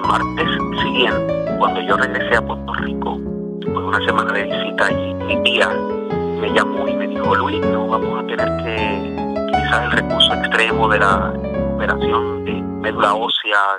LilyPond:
<<
  \new Staff \with { instrumentName = "Grand piano" } { \time 3/4 \key fis \minor \tempo 4 = 150 b''8 cis'''8 d'''8 cis'''8 b''8 b'8 | cis''8 d''8 e''8 fis''8 e''8. d''16 | cis''2 r4 | a'8. b'16 cis''8. d''16 e''8. d''16 |
cis''8. b'16 d''8. cis''16 b'8 a'8 | gis'8. a'16 b'8. cis''16 d''8. cis''16 | b'8. a'16 cis''8. b'16 a'4 | e''4 a''4 gis''8 e''8 |
fis''4. e''8 fis''4 | a'8. b'16 cis''8. d''16 cis''8. gis'16 | gis'4 a'4. r8 | }
  \new Staff \with { instrumentName = "Grand piano" } { \clef bass \time 3/4 \key fis \minor b,,4 <eis gis cis'>4 <eis gis cis'>4 | a,,4 <fis a cis'>4 <b,, gis d'>4 | cis,4 <eis gis cis'>4 <eis gis cis'>4 | fis,4 <fis a cis'>4 <fis a cis'>4 |
fis,4 <gis b d'>4 <gis b d'>4 | eis,4 <gis b cis'>4 <gis b cis'>4 | fis,4 <fis a cis'>4 <fis a cis'>4 | e,4 <gis cis'>4 <gis cis'>4 |
d,4 <fis b d'>4 <fis b d'>4 | <d, fis c'>4 <cis, fis a cis'>4 <cis, eis b cis'>4 | fis,4 <fis a cis'>4 <fis a cis'>4 | }
>>